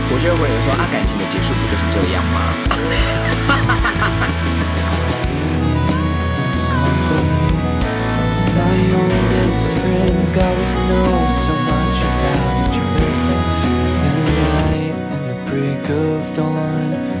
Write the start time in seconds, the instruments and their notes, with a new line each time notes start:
Already playing: fingered electric bass A1, grand piano C#4 E4 A4 B4, tonewheel organ C#4 E4 A4 B4
0.07 steel-string acoustic guitar A2 E3 B3 C#4 E4, overdriven electric guitar A3, ride
0.39 steel-string acoustic guitar E3 B3 C#4 E4, overdriven electric guitar A3, grand piano C#4 E4 A4 B4, ride
0.72 steel-string acoustic guitar A2 E3 B3 C#4 E4, overdriven electric guitar A3, snare, ride
1.04 steel-string acoustic guitar E3 B3 C#4 E4, muted overdriven electric guitar stroke, kick, ride
1.19 overdriven electric guitar A3 C#4 E4
1.36 fingered electric bass A1, ride
1.53 overdriven electric guitar A3, steel-string acoustic guitar B3 C#4 E4
1.68 fingered electric bass E2, steel-string acoustic guitar E3 B3 C#4, overdriven electric guitar A3, ride
1.73 steel-string acoustic guitar E4
1.86 overdriven electric guitar A3, steel-string acoustic guitar B3 C#4 E4
1.99 overdriven electric guitar A2 A3, snare, ride
2.03 steel-string acoustic guitar A2 E3 B3 C#4 E4
2.15 overdriven electric guitar A3 C#4 E4
2.32 steel-string acoustic guitar E3 B3, overdriven electric guitar A3, tonewheel organ C#4 E4 A4 B4, ride
2.37 steel-string acoustic guitar C#4 E4
2.50 overdriven electric guitar A3, steel-string acoustic guitar B3 C#4 E4
2.65 fingered electric bass A1, steel-string acoustic guitar A2 E3 B3 C#4 E4, overdriven electric guitar A3, grand piano C#4 E4 A4 B4, kick, snare
2.84 snare
2.97 steel-string acoustic guitar E3 C#4, overdriven electric guitar A3, grand piano C#4 E4 A4 C#5, kick
3.02 steel-string acoustic guitar E4
3.15 high tom
3.28 overdriven electric guitar A2 A3, snare
3.32 steel-string acoustic guitar A2 E3 B3 C#4 E4
3.48 snare
3.62 steel-string acoustic guitar E3 B3, muted overdriven electric guitar stroke, mid tom
3.67 steel-string acoustic guitar C#4 E4
3.76 overdriven electric guitar A3 C#4 E4, kick
3.95 fingered electric bass A1, mid tom
4.10 overdriven electric guitar A3 C#4, steel-string acoustic guitar E4, mid tom
4.14 steel-string acoustic guitar B3 C#4
4.25 fingered electric bass E2, steel-string acoustic guitar E3 B3, overdriven electric guitar A3, snare
4.30 steel-string acoustic guitar C#4 E4
4.43 overdriven electric guitar A3, steel-string acoustic guitar B3 C#4 E4, snare
4.58 steel-string acoustic guitar A2 E3 B3 C#4 E4, overdriven electric guitar A3, snare
4.73 overdriven electric guitar C#4 E4
4.77 overdriven electric guitar A3, snare
4.90 steel-string acoustic guitar E3 B3, overdriven electric guitar A3, tonewheel organ A3, snare
4.95 tonewheel organ B3 C4, steel-string acoustic guitar C#4 E4
5.01 tonewheel organ D4 E4
5.07 overdriven electric guitar A3, steel-string acoustic guitar B3 C#4 E4, tonewheel organ F4 G4, snare
5.13 tonewheel organ A4 B4
5.18 tonewheel organ C5 D5
5.24 fingered electric bass E2, steel-string acoustic guitar E2 B2 F#3 G#3 B3 E4, overdriven electric guitar E3, tonewheel organ E4 F#4 G#4 B4, grand piano E4 F#4 G#4, kick, crash
5.55 overdriven electric guitar E2 B2, steel-string acoustic guitar F#3 G#3 B3 E4, ride
5.60 harmonica G#4
5.70 steel-string acoustic guitar F#3 G#3 B3 E4
5.75 harmonica B4
5.88 steel-string acoustic guitar E2 B2 F#3 G#3 B3 E4, harmonica C#5, snare, ride
6.20 overdriven electric guitar E2 B2, steel-string acoustic guitar F#3 G#3 B3 E4, ride
6.38 steel-string acoustic guitar F#3 G#3 B3 E4
6.53 overdriven electric guitar E2 B2, fingered electric bass E2, ride
6.69 steel-string acoustic guitar F#3 G#3 B3 E4
6.78 harmonica B4
6.84 overdriven electric guitar E2 B2 E3, steel-string acoustic guitar F#3 G#3 B3 E4, grand piano E4 F#4 G#4, ride
7.01 steel-string acoustic guitar F#3 G#3 B3 E4
7.17 steel-string acoustic guitar E2 B2 F#3 G#3 B3 E4, fingered electric bass E2, harmonica B4, snare, ride
7.49 fingered electric bass E2, overdriven electric guitar E2 B2, kick, ride
7.55 harmonica G#4
7.81 fingered electric bass A1, steel-string acoustic guitar A2 E3 A3 B3 E4, tonewheel organ B3 E4 A4 B4, grand piano E4 A4 B4, kick, ride
7.86 harmonica A4
8.14 overdriven electric guitar A2, steel-string acoustic guitar E3 A3 B3 E4, ride
8.32 steel-string acoustic guitar A3 B3 E4
8.46 steel-string acoustic guitar A2 E3 A3 B3, snare, ride
8.50 steel-string acoustic guitar E4
8.78 overdriven electric guitar A2, steel-string acoustic guitar E3 A3 B3, ride
8.82 steel-string acoustic guitar E4
8.96 steel-string acoustic guitar A3 B3 E4
9.10 fingered electric bass A1, overdriven electric guitar A2 E3 A3, ride
9.27 steel-string acoustic guitar A3 B3 E4
9.43 overdriven electric guitar A2, steel-string acoustic guitar E3 A3 B3, grand piano E4 A4 B4, ride
9.47 steel-string acoustic guitar E4
9.61 steel-string acoustic guitar A3 B3 E4
9.75 fingered electric bass A1, steel-string acoustic guitar A2 E3 A3 B3 E4, snare, ride
10.08 fingered electric bass E2, overdriven electric guitar A2 E3, kick, ride
10.25 steel-string acoustic guitar A3 B3 E4
10.40 fingered electric bass B1, steel-string acoustic guitar B2 F#3 B3 D#4 F#4, tonewheel organ B3 D#4 F#4 B4, grand piano D#4 F#4 B4, kick, ride
10.71 overdriven electric guitar B2, steel-string acoustic guitar F#3 B3 D#4 F#4, harmonica G#4, ride
10.88 steel-string acoustic guitar B3 D#4 F#4, harmonica B4
11.04 steel-string acoustic guitar B2 F#3 B3 D#4 F#4, harmonica C#5, snare, ride
11.36 overdriven electric guitar B2, steel-string acoustic guitar F#3 B3 D#4 F#4, ride
11.53 steel-string acoustic guitar B3 D#4 F#4
11.68 fingered electric bass B1, overdriven electric guitar B2 F#3, ride
11.86 steel-string acoustic guitar B3 D#4 F#4
12.01 overdriven electric guitar B2, steel-string acoustic guitar F#3 B3 D#4 F#4, grand piano D#4 F#4 B4, ride
12.18 steel-string acoustic guitar B3 D#4 F#4
12.33 fingered electric bass B1, steel-string acoustic guitar B2 F#3 B3 D#4 F#4, snare, ride
12.37 harmonica B4
12.66 fingered electric bass F#2, overdriven electric guitar B2 F#3, kick, ride
12.70 harmonica G#4
12.83 steel-string acoustic guitar B3 D#4 F#4
12.98 fingered electric bass E2, steel-string acoustic guitar E2 B2 F#3 G#3 B3 E4, overdriven electric guitar E3, tonewheel organ B3 E4 F#4 G#4, grand piano E4 F#4 G#4, harmonica G#4, kick, ride
13.30 overdriven electric guitar E2 B2, steel-string acoustic guitar F#3 G#3 B3 E4, ride
13.47 steel-string acoustic guitar F#3 G#3 B3 E4
13.63 steel-string acoustic guitar E2 B2 F#3 G#3 B3 E4, snare, ride
13.94 overdriven electric guitar E2 B2, steel-string acoustic guitar F#3 G#3 B3 E4, ride
14.10 steel-string acoustic guitar F#3 G#3 B3 E4
14.26 fingered electric bass D2, steel-string acoustic guitar D3 A3 D4 E4, tonewheel organ A3 D4 E4 A4, grand piano D4 E4 A4, snare
14.42 steel-string acoustic guitar A3 D4 E4, snare
14.59 steel-string acoustic guitar D3 A3 D4 E4, grand piano D4 E4 A4 A5, high tom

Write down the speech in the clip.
我就会回人说啊，感情的结束不就是这样吗？Quietly in the company of my oldest friends, God, we know so much about each other through the night and the break of dawn.